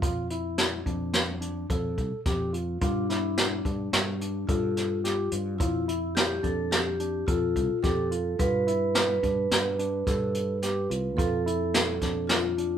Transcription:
0.02 0.82 F2 medium
0.02 0.27 F4 medium
0.02 kick loud
0.02 closed hi-hat medium
0.30 0.80 E4 medium
0.30 closed hi-hat medium
0.58 snare loud
0.58 closed hi-hat medium
0.86 1.66 F2 medium
0.86 1.35 D4 medium
0.86 kick medium
0.86 closed hi-hat medium
1.14 snare medium
1.14 closed hi-hat medium
1.41 1.66 D4 medium
1.41 closed hi-hat medium
1.70 1.95 F2 medium
1.70 2.19 A4 medium
1.70 kick loud
1.70 closed hi-hat medium
1.98 2.11 C2 medium
1.98 kick medium
1.98 closed hi-hat medium
2.26 2.77 F2 medium
2.26 2.51 G4 medium
2.26 kick loud
2.26 snare soft
2.26 closed hi-hat medium
2.53 2.78 F4 medium
2.53 closed hi-hat medium
2.81 3.61 G2 medium
2.81 4.54 D4 medium
2.81 3.06 F4 medium
2.81 kick loud
2.81 closed hi-hat medium
3.10 3.59 E4 medium
3.10 snare soft
3.10 closed hi-hat medium
3.38 snare loud
3.38 closed hi-hat medium
3.65 3.91 G2 medium
3.65 4.15 D4 medium
3.65 kick medium
3.65 closed hi-hat medium
3.93 4.45 G2 medium
3.93 snare loud
3.93 closed hi-hat medium
4.21 4.46 D4 medium
4.21 closed hi-hat medium
4.47 5.28 G2 medium
4.47 5.56 F4 medium
4.47 4.98 A4 medium
4.47 kick loud
4.47 closed hi-hat medium
4.77 snare soft
4.77 closed hi-hat medium
5.04 5.29 G4 medium
5.04 snare soft
5.04 closed hi-hat medium
5.32 5.60 G2 medium
5.32 5.57 F4 medium
5.32 closed hi-hat medium
5.59 6.40 F2 medium
5.59 6.11 E4 medium
5.59 5.85 F4 medium
5.59 kick loud
5.59 closed hi-hat medium
5.88 6.38 E4 medium
5.88 closed hi-hat medium
6.15 6.44 G4 medium
6.15 snare loud
6.15 closed hi-hat medium
6.43 7.24 F2 medium
6.43 6.93 D4 medium
6.43 6.72 A4 medium
6.43 kick medium
6.43 closed hi-hat medium
6.71 7.23 G4 medium
6.71 snare loud
6.71 closed hi-hat medium
7.00 7.25 D4 medium
7.00 closed hi-hat medium
7.27 7.54 F2 medium
7.27 7.85 F4 medium
7.27 7.77 A4 medium
7.27 kick loud
7.27 closed hi-hat medium
7.56 7.69 C2 medium
7.56 kick medium
7.56 closed hi-hat medium
7.83 8.35 F2 medium
7.83 8.08 G4 medium
7.83 8.41 A4 medium
7.83 kick loud
7.83 snare soft
7.83 closed hi-hat medium
8.11 8.36 F4 medium
8.11 closed hi-hat medium
8.39 9.19 G2 medium
8.39 8.64 F4 medium
8.39 8.94 B4 loud
8.39 kick loud
8.39 closed hi-hat medium
8.67 9.17 E4 medium
8.67 closed hi-hat medium
8.95 11.25 B4 medium
8.95 snare loud
8.95 closed hi-hat medium
9.23 9.49 G2 medium
9.23 9.73 D4 medium
9.23 kick medium
9.23 closed hi-hat medium
9.51 10.03 G2 medium
9.51 snare loud
9.51 closed hi-hat medium
9.79 10.04 D4 medium
9.79 closed hi-hat medium
10.07 10.86 G2 medium
10.07 10.57 A4 medium
10.07 kick loud
10.07 snare soft
10.07 closed hi-hat medium
10.35 closed hi-hat medium
10.62 10.88 G4 medium
10.62 snare soft
10.62 closed hi-hat medium
10.90 11.19 C2 medium
10.90 11.15 F4 medium
10.90 closed hi-hat medium
11.17 11.98 F2 medium
11.17 11.43 F4 medium
11.17 12.32 A4 loud
11.17 kick loud
11.17 closed hi-hat medium
11.46 11.96 E4 medium
11.46 closed hi-hat medium
11.74 snare loud
11.74 closed hi-hat medium
12.01 12.78 F2 medium
12.01 12.52 D4 medium
12.01 kick medium
12.01 snare soft
12.01 closed hi-hat medium
12.27 12.78 F4 medium
12.27 snare loud
12.27 closed hi-hat medium
12.58 12.78 D4 medium
12.58 closed hi-hat medium

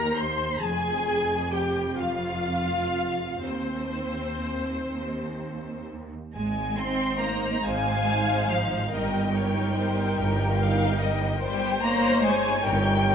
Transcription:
0.00 0.63 D#2 medium
0.00 0.18 A#4 medium
0.00 0.18 A#5 medium
0.00 0.19 A#5 loud
0.17 0.62 C5 medium
0.17 0.63 C6 medium
0.17 0.63 C6 loud
0.61 3.39 F1 medium
0.61 3.38 F2 medium
0.61 1.52 G#4 loud
0.61 1.51 G#5 loud
0.61 1.54 G#5 loud
1.53 2.00 G4 medium
1.53 1.99 G5 medium
1.53 2.00 G5 medium
1.98 3.43 F4 medium
1.98 3.42 F5 medium
1.98 3.40 F5 loud
3.41 4.87 D#2 medium
3.41 5.84 C4 medium
3.41 5.87 C5 medium
3.41 5.84 C5 medium
4.90 6.11 D#2 medium
4.90 6.12 D#2 medium
6.34 7.49 G#1 medium
6.34 6.75 G#3 medium
6.34 6.75 G#5 medium
6.78 7.21 C4 loud
6.78 8.04 D#4 medium
6.78 8.04 C5 medium
6.78 7.21 C6 loud
7.21 7.64 A#3 medium
7.21 7.64 A#5 loud
7.63 8.76 G#1 loud
7.63 8.47 G#3 medium
7.63 8.87 F5 loud
7.63 8.50 G#5 loud
8.07 8.90 D#4 medium
8.07 8.90 C5 medium
8.49 8.91 F3 loud
8.49 8.92 F5 loud
8.91 10.02 G1 medium
8.91 11.36 G3 medium
8.91 9.32 D#4 medium
8.91 9.32 A#4 medium
8.91 9.34 D#5 medium
8.91 11.41 G5 medium
9.33 10.56 D#4 medium
9.33 10.56 A#4 medium
9.33 9.75 C#5 medium
9.74 10.16 C5 medium
10.16 11.26 G1 loud
10.16 10.58 A#4 medium
10.58 11.39 D#4 medium
10.58 11.39 A#4 medium
10.58 10.99 F5 loud
11.01 11.41 D#5 medium
11.40 12.50 G1 medium
11.40 11.81 G3 loud
11.40 12.62 C5 loud
11.40 11.82 G5 loud
11.82 12.22 A#3 loud
11.82 13.04 D#4 medium
11.82 13.04 C#5 medium
11.82 12.23 A#5 loud
12.22 12.64 G#3 loud
12.22 12.65 G#5 loud
12.64 13.14 G1 loud
12.64 13.14 G3 medium
12.64 13.14 A#4 medium
12.64 13.14 G5 loud
13.06 13.14 D#4 medium
13.06 13.14 C#5 medium

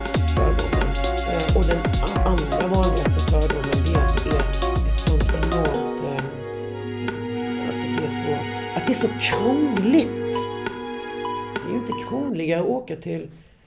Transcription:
0.00 6.79 C#4 medium
0.00 6.43 F#4 medium
0.00 3.05 F5 medium
0.05 cross-stick medium
0.05 closed hi-hat soft
0.14 0.69 D#2 medium
0.14 open hi-hat loud
0.28 open hi-hat medium
0.37 0.51 F4 loud
0.37 0.51 F#4 medium
0.37 0.51 C#5 loud
0.37 kick loud
0.59 cross-stick medium
0.59 open hi-hat loud
0.73 1.05 F#1 loud
0.73 0.79 F4 loud
0.73 0.79 F#4 medium
0.73 0.79 D#5 loud
0.73 closed hi-hat medium
0.81 cross-stick loud
0.95 closed hi-hat medium
1.04 1.50 A#1 medium
1.04 1.19 F4 medium
1.04 1.19 F#4 medium
1.04 1.19 C#5 medium
1.04 open hi-hat loud
1.17 closed hi-hat medium
1.40 closed hi-hat medium
1.49 1.81 D#1 medium
1.49 kick loud
1.49 open hi-hat loud
1.62 closed hi-hat medium
1.71 cross-stick loud
1.85 1.92 D#2 loud
1.85 cross-stick medium
1.85 closed hi-hat soft
1.93 2.05 D#1 medium
1.93 open hi-hat loud
2.07 closed hi-hat medium
2.16 2.27 D#1 loud
2.16 2.30 F4 loud
2.16 2.30 F#4 loud
2.16 2.30 C#5 loud
2.16 kick loud
2.38 cross-stick medium
2.38 open hi-hat loud
2.52 2.58 F4 medium
2.52 2.58 F#4 medium
2.52 2.58 D#5 loud
2.52 closed hi-hat medium
2.60 cross-stick loud
2.74 kick medium
2.74 closed hi-hat medium
2.83 2.98 F4 medium
2.83 2.98 F#4 medium
2.83 2.98 C#5 medium
2.83 open hi-hat loud
2.93 6.51 D#5 medium
2.93 closed hi-hat medium
3.05 3.25 D#2 medium
3.19 closed hi-hat medium
3.28 3.39 G#1 medium
3.28 kick loud
3.28 open hi-hat loud
3.41 closed hi-hat medium
3.50 cross-stick loud
3.64 cross-stick medium
3.64 closed hi-hat soft
3.72 4.27 D#2 medium
3.72 open hi-hat loud
3.86 open hi-hat medium
3.95 4.10 F4 loud
3.95 4.10 F#4 medium
3.95 4.10 C#5 loud
3.95 kick loud
4.09 closed hi-hat soft
4.17 cross-stick medium
4.17 open hi-hat loud
4.31 4.64 F#1 loud
4.31 4.37 F4 loud
4.31 4.37 F#4 medium
4.31 4.37 D#5 loud
4.31 closed hi-hat medium
4.40 cross-stick loud
4.53 closed hi-hat medium
4.62 5.04 A#1 medium
4.62 4.77 F4 medium
4.62 4.77 F#4 medium
4.62 4.77 C#5 medium
4.62 open hi-hat loud
4.76 kick medium
4.76 closed hi-hat medium
4.98 closed hi-hat medium
5.07 kick loud
5.07 open hi-hat loud
5.20 5.72 A#1 loud
5.20 closed hi-hat medium
5.29 cross-stick medium
5.43 cross-stick medium
5.43 closed hi-hat soft
5.52 5.72 F4 loud
5.52 5.72 F#4 medium
5.52 5.72 D#5 loud
5.52 open hi-hat loud
5.65 cross-stick medium
5.65 closed hi-hat medium
5.74 12.30 G#2 medium
5.74 12.30 B3 medium
5.74 9.30 B3 medium
5.74 12.01 B3 medium
5.74 12.30 D#4 medium
5.74 12.30 F#4 medium
5.74 9.30 F#4 medium
5.74 9.30 G#4 medium
5.74 12.30 A#4 medium
5.74 9.30 A#4 medium
6.17 12.01 G#4 medium
6.17 cross-stick loud
6.71 9.98 A#4 medium
7.08 cross-stick loud
7.30 10.25 F#5 medium
7.98 cross-stick loud
8.87 cross-stick loud
9.01 cross-stick medium
9.32 12.01 B3 medium
9.32 12.01 F#4 medium
9.32 12.01 G#4 medium
9.32 12.01 A#4 medium
9.32 9.54 B5 loud
9.77 cross-stick loud
10.13 12.01 G#5 medium
10.35 10.63 B5 medium
10.66 cross-stick loud
11.25 11.47 B5 medium
11.56 cross-stick loud
11.92 12.01 B5 medium

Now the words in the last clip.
fördomen. Eh, och den andra vanligaste fördomen, det är att det är ett sånt enormt... Ehm, ehm, alltså att det är så... Att det är så krångligt! Det är ju inte krångligare att åka till